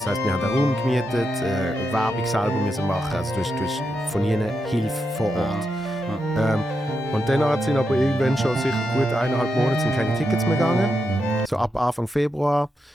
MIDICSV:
0, 0, Header, 1, 4, 480
1, 0, Start_track
1, 0, Tempo, 681044
1, 47, Time_signature, 12, 3, 24, 8
1, 4368, Tempo, 670391
1, 8132, End_track
2, 0, Start_track
2, 0, Title_t, "Violin"
2, 0, Program_c, 0, 40
2, 41, Note_on_c, 0, 84, 94
2, 280, Note_off_c, 0, 84, 0
2, 284, Note_on_c, 0, 86, 89
2, 400, Note_on_c, 0, 84, 79
2, 411, Note_off_c, 0, 86, 0
2, 522, Note_off_c, 0, 84, 0
2, 526, Note_on_c, 0, 82, 82
2, 635, Note_off_c, 0, 82, 0
2, 639, Note_on_c, 0, 81, 79
2, 760, Note_on_c, 0, 79, 85
2, 771, Note_off_c, 0, 81, 0
2, 1002, Note_on_c, 0, 77, 89
2, 1012, Note_off_c, 0, 79, 0
2, 1236, Note_off_c, 0, 77, 0
2, 1240, Note_on_c, 0, 75, 84
2, 1475, Note_on_c, 0, 82, 93
2, 1486, Note_off_c, 0, 75, 0
2, 1708, Note_off_c, 0, 82, 0
2, 1712, Note_on_c, 0, 81, 82
2, 1946, Note_off_c, 0, 81, 0
2, 1951, Note_on_c, 0, 79, 74
2, 2185, Note_on_c, 0, 82, 84
2, 2195, Note_off_c, 0, 79, 0
2, 2911, Note_off_c, 0, 82, 0
2, 2915, Note_on_c, 0, 77, 68
2, 4369, Note_on_c, 0, 79, 80
2, 4380, Note_off_c, 0, 77, 0
2, 5805, Note_off_c, 0, 79, 0
2, 5809, Note_on_c, 0, 81, 86
2, 6520, Note_off_c, 0, 81, 0
2, 6534, Note_on_c, 0, 79, 82
2, 7239, Note_off_c, 0, 79, 0
2, 7253, Note_on_c, 0, 78, 89
2, 7954, Note_off_c, 0, 78, 0
2, 7963, Note_on_c, 0, 81, 82
2, 8132, Note_off_c, 0, 81, 0
2, 8132, End_track
3, 0, Start_track
3, 0, Title_t, "Violin"
3, 0, Program_c, 1, 40
3, 50, Note_on_c, 1, 72, 81
3, 753, Note_off_c, 1, 72, 0
3, 767, Note_on_c, 1, 75, 72
3, 1119, Note_on_c, 1, 74, 68
3, 1130, Note_off_c, 1, 75, 0
3, 1239, Note_on_c, 1, 72, 72
3, 1249, Note_off_c, 1, 74, 0
3, 1355, Note_off_c, 1, 72, 0
3, 1359, Note_on_c, 1, 69, 70
3, 1484, Note_on_c, 1, 70, 69
3, 1495, Note_off_c, 1, 69, 0
3, 1839, Note_on_c, 1, 72, 63
3, 1849, Note_off_c, 1, 70, 0
3, 1952, Note_off_c, 1, 72, 0
3, 1956, Note_on_c, 1, 74, 64
3, 2005, Note_off_c, 1, 74, 0
3, 2075, Note_on_c, 1, 75, 65
3, 2124, Note_off_c, 1, 75, 0
3, 2194, Note_on_c, 1, 74, 68
3, 2243, Note_off_c, 1, 74, 0
3, 2310, Note_on_c, 1, 72, 70
3, 2433, Note_on_c, 1, 70, 69
3, 2443, Note_off_c, 1, 72, 0
3, 2544, Note_off_c, 1, 70, 0
3, 2548, Note_on_c, 1, 72, 62
3, 2662, Note_off_c, 1, 72, 0
3, 2666, Note_on_c, 1, 74, 65
3, 2786, Note_off_c, 1, 74, 0
3, 2790, Note_on_c, 1, 75, 65
3, 2912, Note_off_c, 1, 75, 0
3, 2916, Note_on_c, 1, 70, 67
3, 3034, Note_on_c, 1, 72, 66
3, 3044, Note_off_c, 1, 70, 0
3, 3149, Note_off_c, 1, 72, 0
3, 3153, Note_on_c, 1, 74, 68
3, 3277, Note_on_c, 1, 70, 61
3, 3287, Note_off_c, 1, 74, 0
3, 3391, Note_off_c, 1, 70, 0
3, 3395, Note_on_c, 1, 72, 65
3, 3633, Note_on_c, 1, 74, 76
3, 3644, Note_off_c, 1, 72, 0
3, 3877, Note_off_c, 1, 74, 0
3, 3881, Note_on_c, 1, 75, 62
3, 4002, Note_on_c, 1, 77, 68
3, 4012, Note_off_c, 1, 75, 0
3, 4126, Note_on_c, 1, 74, 72
3, 4136, Note_off_c, 1, 77, 0
3, 4247, Note_on_c, 1, 72, 75
3, 4258, Note_off_c, 1, 74, 0
3, 4360, Note_off_c, 1, 72, 0
3, 4364, Note_on_c, 1, 70, 81
3, 4602, Note_off_c, 1, 70, 0
3, 4610, Note_on_c, 1, 74, 75
3, 4730, Note_on_c, 1, 72, 71
3, 4740, Note_off_c, 1, 74, 0
3, 4847, Note_off_c, 1, 72, 0
3, 4852, Note_on_c, 1, 70, 74
3, 4899, Note_off_c, 1, 70, 0
3, 4971, Note_on_c, 1, 69, 74
3, 5089, Note_on_c, 1, 70, 84
3, 5099, Note_off_c, 1, 69, 0
3, 5324, Note_on_c, 1, 72, 83
3, 5334, Note_off_c, 1, 70, 0
3, 5563, Note_on_c, 1, 74, 88
3, 5573, Note_off_c, 1, 72, 0
3, 5804, Note_on_c, 1, 77, 85
3, 5815, Note_off_c, 1, 74, 0
3, 6529, Note_on_c, 1, 75, 85
3, 6539, Note_off_c, 1, 77, 0
3, 7246, Note_off_c, 1, 75, 0
3, 7251, Note_on_c, 1, 74, 85
3, 7952, Note_off_c, 1, 74, 0
3, 7959, Note_on_c, 1, 72, 85
3, 8132, Note_off_c, 1, 72, 0
3, 8132, End_track
4, 0, Start_track
4, 0, Title_t, "Cello"
4, 0, Program_c, 2, 42
4, 48, Note_on_c, 2, 48, 69
4, 291, Note_on_c, 2, 45, 63
4, 302, Note_off_c, 2, 48, 0
4, 529, Note_on_c, 2, 46, 64
4, 540, Note_off_c, 2, 45, 0
4, 764, Note_off_c, 2, 46, 0
4, 768, Note_on_c, 2, 48, 76
4, 1471, Note_off_c, 2, 48, 0
4, 1484, Note_on_c, 2, 46, 70
4, 1716, Note_off_c, 2, 46, 0
4, 1721, Note_on_c, 2, 48, 69
4, 1956, Note_off_c, 2, 48, 0
4, 1960, Note_on_c, 2, 50, 66
4, 2197, Note_on_c, 2, 46, 67
4, 2208, Note_off_c, 2, 50, 0
4, 2435, Note_off_c, 2, 46, 0
4, 2439, Note_on_c, 2, 48, 66
4, 2680, Note_on_c, 2, 50, 64
4, 2690, Note_off_c, 2, 48, 0
4, 2914, Note_off_c, 2, 50, 0
4, 2918, Note_on_c, 2, 46, 64
4, 3162, Note_on_c, 2, 48, 56
4, 3172, Note_off_c, 2, 46, 0
4, 3399, Note_off_c, 2, 48, 0
4, 3403, Note_on_c, 2, 50, 59
4, 3641, Note_off_c, 2, 50, 0
4, 3648, Note_on_c, 2, 53, 68
4, 4353, Note_off_c, 2, 53, 0
4, 4367, Note_on_c, 2, 51, 64
4, 4610, Note_on_c, 2, 50, 67
4, 4621, Note_off_c, 2, 51, 0
4, 4854, Note_on_c, 2, 48, 61
4, 4865, Note_off_c, 2, 50, 0
4, 5089, Note_off_c, 2, 48, 0
4, 5093, Note_on_c, 2, 46, 69
4, 5327, Note_off_c, 2, 46, 0
4, 5332, Note_on_c, 2, 45, 69
4, 5577, Note_on_c, 2, 43, 66
4, 5588, Note_off_c, 2, 45, 0
4, 5810, Note_off_c, 2, 43, 0
4, 5815, Note_on_c, 2, 45, 87
4, 5862, Note_off_c, 2, 45, 0
4, 5936, Note_on_c, 2, 46, 83
4, 5983, Note_off_c, 2, 46, 0
4, 6050, Note_on_c, 2, 48, 76
4, 6099, Note_off_c, 2, 48, 0
4, 6170, Note_on_c, 2, 45, 82
4, 6285, Note_off_c, 2, 45, 0
4, 6290, Note_on_c, 2, 46, 80
4, 6528, Note_off_c, 2, 46, 0
4, 6537, Note_on_c, 2, 48, 83
4, 6772, Note_off_c, 2, 48, 0
4, 6781, Note_on_c, 2, 50, 84
4, 6895, Note_off_c, 2, 50, 0
4, 6899, Note_on_c, 2, 51, 80
4, 7016, Note_on_c, 2, 48, 91
4, 7027, Note_off_c, 2, 51, 0
4, 7135, Note_off_c, 2, 48, 0
4, 7138, Note_on_c, 2, 46, 93
4, 7185, Note_off_c, 2, 46, 0
4, 7254, Note_on_c, 2, 45, 97
4, 7492, Note_on_c, 2, 48, 89
4, 7502, Note_off_c, 2, 45, 0
4, 7617, Note_on_c, 2, 46, 92
4, 7627, Note_off_c, 2, 48, 0
4, 7733, Note_on_c, 2, 45, 88
4, 7744, Note_off_c, 2, 46, 0
4, 7851, Note_off_c, 2, 45, 0
4, 7855, Note_on_c, 2, 43, 86
4, 7966, Note_off_c, 2, 43, 0
4, 7970, Note_on_c, 2, 45, 92
4, 8132, Note_off_c, 2, 45, 0
4, 8132, End_track
0, 0, End_of_file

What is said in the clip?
Das heißt, wir haben den Raum gemietet, äh, Werbung selber müssen machen. Also du hast, du hast von ihnen Hilfe vor Ort. Ja, Ähm, und dann sind aber irgendwann schon sicher gut eineinhalb Monate sind keine Tickets mehr gegangen. So ab Anfang Februar.